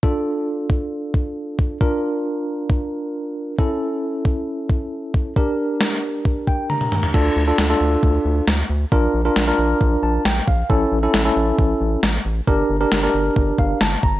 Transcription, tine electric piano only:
\new Staff \with { instrumentName = "Tine electric piano" } { \time 4/4 \key d \minor \tempo 4 = 135 << { r1 | r1 | r1 | r2 r8 g''8 bes''4 |
r1 | r2 r8 a''8 g''8 f''8 | r1 | r2 r8 f''8 a''8 bes''8 | } \\ { <d' f' a'>1 | <d' f' bes'>1 | <cis' e' a'>1 | <d' g' bes'>1 |
<d' f' a'>8. <d' f' a'>8 <d' f' a'>4.~ <d' f' a'>16 r4 | <d' f' bes'>8. <d' f' bes'>8 <d' f' bes'>4.~ <d' f' bes'>16 r4 | <cis' e' a'>8. <cis' e' a'>8 <cis' e' a'>4.~ <cis' e' a'>16 r4 | <d' g' bes'>8. <d' g' bes'>8 <d' g' bes'>4.~ <d' g' bes'>16 r4 | } >> }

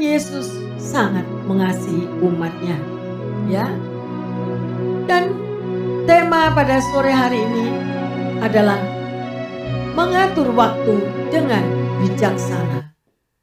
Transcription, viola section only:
\new Staff \with { instrumentName = "Viola section" } { \clef bass \time 4/4 \key b \major \tempo 4 = 75 << { fis'4 e'2.~ | e'4 dis'8 e'8 fis'8 gis'8 fis'8. r16 | cis'1 | cis'1 | } \\ { fis8 gis4. fis8 e8 fis4 | gis8 fis2~ fis8 fis8. r16 | fis1 | fis1 | } >> }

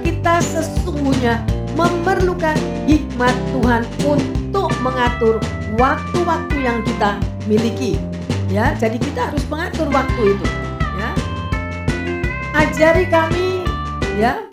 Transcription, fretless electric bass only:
\new Staff \with { instrumentName = "Fretless electric bass" } { \clef bass \time 4/4 \key c \major \tempo 4 = 168 g,,2 d,2 | bes,,2 f,,2 | c,2 g,,2 | c,2 d,4 e,4 |
f,2 c,2 | g,2 f,4 g,4 | a,4 f,4 e,4 d,4 | c,4 c,4 d,4 e,4 |
f,2 c,2 | g,2 d,2 | }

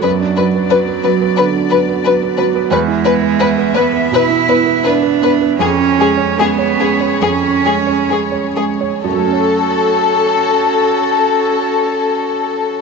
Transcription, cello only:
\new Staff \with { instrumentName = "Cello" } { \time 4/4 \key fis \minor \tempo 4 = 79 fis2.~ fis8 r8 | gis4. b8 e'4 d'4 | cis'4 b4 cis'4. r8 | fis'1 | }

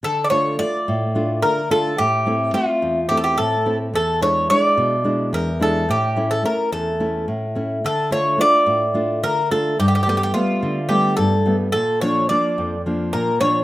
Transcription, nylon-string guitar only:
\new Staff \with { instrumentName = "Nylon-string guitar" } { \time 7/8 \key d \minor \tempo 4 = 108 d8 <a d' f'>8 <a d' f'>8 a,8 <a d' f'>8 d8 <a d' f'>8 | a,8 <a c' e'>8 <a c' e''>8 e,8 <a c' e'>8 a,8 <a c' e'>8 | e,8 <gis d' e'>8 <gis d' e'>8 b,8 <gis d' e'>8 e,8 <gis d' e'>8 | a,8 <a cis' e'>8 <a cis' e'>8 e,8 <a cis' e'>8 a,8 <a cis' e'>8 |
d8 <a d' f'>8 <a d' f'>8 a,8 <a d' f'>8 d8 <a d' f'>8 | g,8 <g a b>8 <g a b>8 d8 <g a b>8 g,8 <g a b>8 | bes,8 <f bes d'>8 <f bes d'>8 f,8 <f bes d'>8 bes,8 <f bes d'>8 | }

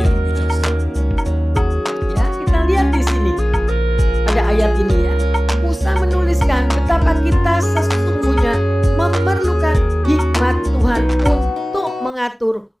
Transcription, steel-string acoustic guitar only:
\new Staff \with { instrumentName = "Steel-string acoustic guitar" } { \time 4/4 \key ees \minor \tempo 4 = 99 ees8 des'8 bes8 des'8 ges8 ges'8 des'8 ges'8 | des8 f'8 bes8 f'8 f8 aes'8 f'8 aes'8 | des8 des'8 bes8 des'8 f8 bes'8 des'8 bes'8 | ges,8 des'8 bes8 des'8 ges8 aes'8 des'8 aes'8 |
ees8 des'8 bes8 des'8 ces8 ges'8 ees'8 ges'8 | }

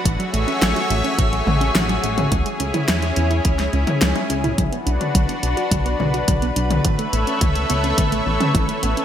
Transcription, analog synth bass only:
\new Staff \with { instrumentName = "Analog synth bass" } { \clef bass \time 4/4 \key b \dorian \tempo 4 = 106 a,,8 a,,8 a,,8 a,,8 a,,8 a,,8 a,,8 a,,8 | cis,8 cis,8 e,8 e,8 cis,8 cis,8 cis,8 cis,8 | b,,8 b,,8 b,,8 b,,8 b,,8 b,,8 b,,8 b,,8 | a,,8 a,,8 cis,8 cis,8 a,,8 a,,8 a,,8 a,,8 | }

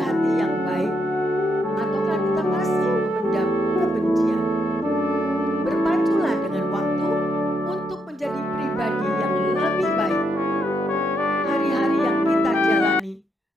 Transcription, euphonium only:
\new Staff \with { instrumentName = "Euphonium" } { \clef bass \time 6/8 \key d \major \tempo 4. = 74 fis4. a4. | g4. fis4. | a4. a4. | a4. g4. |
fis2~ fis8 r8 | fis2. | g2.~ | g2. | }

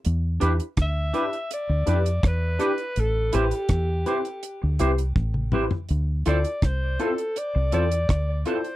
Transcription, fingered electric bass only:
\new Staff \with { instrumentName = "Fingered electric bass" } { \clef bass \time 4/4 \key a \minor \tempo 4 = 82 e,8 e,16 r16 d,8 r8. d,16 f,8 e,8 r8 | a,,8 a,,16 r16 e,8 r8. d,16 c,8 a,,8. r16 | d,8 d,16 r16 c,8 r8. c,16 e,8 d,8 r8 | }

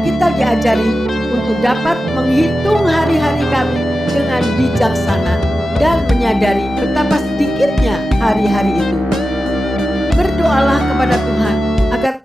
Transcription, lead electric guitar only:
\new Staff \with { instrumentName = "Lead electric guitar" } { \time 6/8 \key e \minor \tempo 4. = 60 e''8 d''8 b'8 c''4 c''8 | d''8 d''8 e''8 e''8 c''8 d''8~ | d''8 b'8 d''8 e''4 e''8 | g''8 g''8 d''8 ees''4 ees''8 |
g''8 g''8 c''8 d''4 d''8 | e''8 e''8 fis''8 e''4. | }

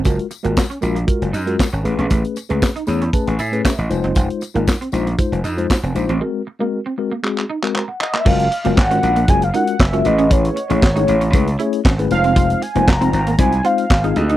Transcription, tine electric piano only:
\new Staff \with { instrumentName = "Tine electric piano" } { \time 4/4 \key ges \lydian \tempo 4 = 117 << { r1 | r4. b''8 a''16 gis''8. e''16 ees''8. | r1 | r2. bes''16 ges''8 ees''16~ |
ees''16 r2. r8. | r1 | r1 | } \\ { <aes f' ges' bes'>8 r16 <aes f' ges' bes'>8 r16 <aes f' ges' bes'>16 r16 <aes f' ges' bes'>8 r16 <aes f' ges' bes'>8 r16 <a cis' gis' b'>8~ | <a cis' gis' b'>8 r16 <a cis' gis' b'>8 r16 <a cis' gis' cis''>16 r16 <a cis' gis' b'>8 r16 <a cis' gis' b'>8 r16 <aes ees' f' c''>8~ | <aes ees' f' c''>8 r16 <aes ees' f' bes'>8 r16 <aes ees' f' c''>16 r16 <aes ees' f' c''>8 r16 <aes ees' f' c''>8 r16 <aes ees' f' c''>16 r16 | <aes c' ges' bes'>8 r16 <aes c' ges' bes'>8 r16 <aes c' ges' bes'>16 r16 <aes c' ges' aes'>8 r16 <aes c' ges' bes'>8 r8. |
<aes des' f' ges' bes'>8 r16 <aes des' f' ges' bes'>16 r16 <aes des' f' ges' bes'>8 r16 <aes des' f' ges' aes'>16 r16 <aes des' f' ges' bes'>8 r16 <aes des' f' ges' bes'>16 <a cis' e' gis' b'>8~ | <a cis' e' gis' b'>8 r16 <a cis' e' gis' cis''>16 r16 <a cis' e' gis' cis''>8 r16 <a cis' e' gis' b'>16 r16 <a cis' e' gis' cis''>8 r16 <a cis' e' gis' b'>16 <aes c' ees' f' c''>8~ | <aes c' ees' f' c''>8 r16 <aes c' ees' f' c''>16 r16 <aes c' ees' f' c''>8 r16 <aes c' ees' f' c''>16 r16 <aes c' ees' f' c''>8 r16 <aes c' ees' f' aes'>8 r16 | } >> }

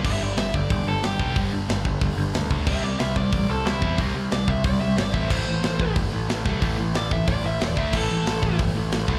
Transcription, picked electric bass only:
\new Staff \with { instrumentName = "Picked electric bass" } { \clef bass \time 4/4 \key g \mixolydian \tempo 4 = 183 g,,8 g,,8 g,,8 g,,8 f,,8 g,,8 g,,8 b,,8 | g,,8 g,,8 g,,8 g,,8 g,,8 g,,8 d,8 d,8 | c,8 c,8 c,8 c,8 a,,8 c,8 c,8 e,8 | c,8 c,8 c,8 c,8 c,8 c,8 g,,8 a,,8 |
a,,8 a,,8 a,,8 a,,8 g,,8 a,,8 a,,8 c,8 | a,,8 a,,8 a,,8 a,,8 a,,8 a,,8 e,,8 d,8 | a,,8 a,,8 a,,8 a,,8 g,,8 a,,8 a,,8 c,8 | }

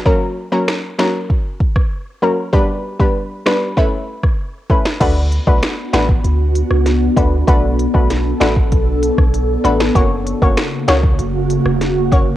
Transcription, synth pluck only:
\new Staff \with { instrumentName = "Synth pluck" } { \time 4/4 \key d \major \tempo 4 = 97 <fis ais cis' ais'>8. <fis ais cis' ais'>8. <fis ais cis' ais'>8 r4. <fis ais cis' ais'>16 r16 | <g b d' b'>8. <g b d' b'>8. <g b d' b'>8 <a cis' e' b'>4. <a cis' e' b'>16 r16 | <a d' fis' b'>8. <a d' fis' b'>8. <a d' fis' b'>8 r4. <a d' fis' b'>16 r16 | <a d' fis' b'>8. <a d' fis' b'>8. <a d' fis' b'>8 r4. <a d' fis' b'>16 r16 |
<ais cis' fis' cis''>8. <ais cis' fis' cis''>8. <ais cis' fis' cis''>8 r4. <ais cis' fis' cis''>16 r16 | }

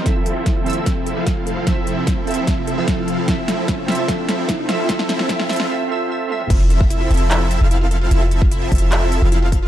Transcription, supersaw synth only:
\new Staff \with { instrumentName = "Supersaw synth" } { \time 4/4 \key f \major \tempo 4 = 149 <f c' e' a' e''>4. <f c' e' a' e''>4~ <f c' e' a' e''>16 <f c' e' a' f''>4~ <f c' e' a' f''>16 | <f c' e' a' e''>4. <f c' e' a' e''>4~ <f c' e' a' e''>16 <f c' e' a' f''>4~ <f c' e' a' f''>16 | <f c' e' a' e''>4. <f c' e' a' e''>8 <f c' e' a' e''>4. <f c' e' a' e''>8 | <f c' e' a' e''>4 <f c' e' a' e''>4 r2 |
<f c' e' a' e''>4. <f c' e' a' e''>4~ <f c' e' a' e''>16 <f c' e' a' f''>4~ <f c' e' a' f''>16 | <f c' e' a' e''>4. <f c' e' a' e''>4~ <f c' e' a' e''>16 <f c' e' a' f''>4~ <f c' e' a' f''>16 | }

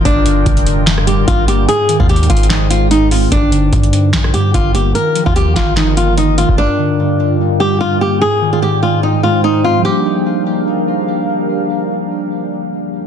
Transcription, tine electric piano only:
\new Staff \with { instrumentName = "Tine electric piano" } { \clef bass \time 4/4 \key g \phrygian \tempo 4 = 147 g,8 d8 g,4 g,8 g8 g,8 bes8 | aes,8 ees8 aes,4 aes,8 aes8 aes,8 c'8 | r8 d8 g,4 g,8 g8 g,8 bes8 | ees8 f8 ees4 ees8 bes8 ees8 ees'8 |
g,8 d8 g,4 g,8 g8 g,8 bes8 | aes,8 ees8 aes,4 aes,8 aes8 aes,8 c'8 | <f g bes d'>1~ | <f g bes d'>1 | }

